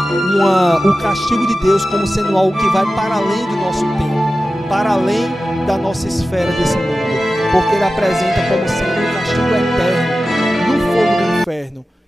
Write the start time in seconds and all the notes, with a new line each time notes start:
Already playing: D3 A3 B3 D4 F6
0.08 F3 B3 F4 B4 D5
0.24 D4
0.39 F3 A3 B3 F4 B4 D5 E6
0.55 D4
0.69 D2 D3 D6
0.84 B3
0.99 G#3 E4 G#4 B4 E5
1.16 E4
1.31 G#3 E4 B4 E5
1.47 E4
1.61 D2 D3 E6
1.76 B3
1.91 G#3 E4 G#4 B4 E5
2.08 E4
2.23 G#3 E4 B4 E5
2.39 E4
2.53 C2 C3 A3 E4 A4 E5 D6
2.68 A3
2.84 A3 E4 A4 E5 C6
3.00 E4
3.15 A3 C4 E4 B5
3.31 E4
3.45 D2 D3 A3 F4 A4 D5 A5
3.61 D4
3.77 A3 F4 A4
3.93 F4 G5
4.09 A3 F4 A4 D5 A5
4.26 F4
4.41 E1 E2 E3 B3 E4 B4 G#5
4.49 E2
4.57 E2 E4
4.64 E2
4.72 E2 B3 E4 B4
4.80 E2
4.88 E2 E4
4.96 E2
5.08 E2 B3 E4
5.19 E2
5.25 E2 E4
5.33 E2
5.40 E2 E3
5.47 E2
5.54 E2 B3
5.61 E2
5.69 E2 B3 E4 B4
5.77 E2
5.84 E2
5.89 E2 E4
6.00 E2
6.06 E2 B3 E4
6.15 E2
6.22 E2 E4
6.29 E2
6.37 A1 A2 E3 D4 A4 C5 D5
6.47 E3
6.55 C4
6.63 E4
6.70 A3 C4 A4 C5
6.80 C5
6.87 D4 D5 E5
6.96 C5
7.04 A3 C4 E4 A4 E5
7.13 E4
7.21 C4
7.29 E3
7.36 A1 A2 A4 D5 A5
7.44 A3
7.52 C4
7.60 E4
7.68 A3 C4 C5
7.77 C5
7.85 G4 E5 G5
8.01 A3 C4 F4 A4 F5
8.09 E4
8.17 C4
8.25 E3
8.32 E1 E2 E3 E4 G#4 B4 E5
8.40 B2
8.47 B3 C4 C5
8.56 E4
8.64 G#3 B3 D4 G#4 B4 D5
8.72 B4
8.80 F4 E5 F5
8.88 B4
8.96 G#3 B3 E4 G#4 E5
9.04 E4
9.12 B3
9.20 B2
9.27 E1 E2 B3 E4 B4
9.35 G#3
9.42 B3
9.50 E4
9.59 G#3 B3 G#4
9.67 B4
9.75 E5
9.83 B4
9.92 G#3 B3 G#4
9.99 E4
10.07 B3
10.15 B2
10.22 F1 F2 F3 A3 D4 E4 A4 D5 E5
10.31 F3
10.39 D4
10.46 A4
10.54 A3 D4 F4 D5
10.64 D5
10.72 A5
10.80 D5
10.88 A3 D4 F4 A4 F5
10.97 D4
11.04 A3
11.13 F3
11.19 F2 A3 D4 A4 A5
11.28 A3
11.36 D4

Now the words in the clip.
uma, o castigo de Deus como sendo algo que vai para além do nosso tempo, para além da nossa esfera desse mundo, porque ele apresenta como sendo um castigo eterno no fogo do inferno.